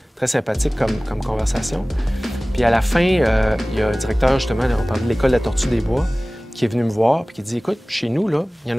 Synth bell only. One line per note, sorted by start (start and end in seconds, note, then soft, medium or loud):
3.43 3.48 C5 medium
3.77 3.90 G4 loud
3.94 3.99 F4 loud
4.27 4.33 C5 medium
4.61 4.75 G4 loud
4.78 4.84 F4 loud
5.12 5.17 C5 medium
5.46 5.51 F4 medium
5.63 5.72 C5 medium
5.97 6.13 F4 loud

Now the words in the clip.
très sympathique comme, comme conversation. Puis à la fin, euh, il y a un directeur, justement, on parlait de l'école de la Tortue des Bois, qui est venu me voir puis qui dit Écoute, chez nous, là, il n'y en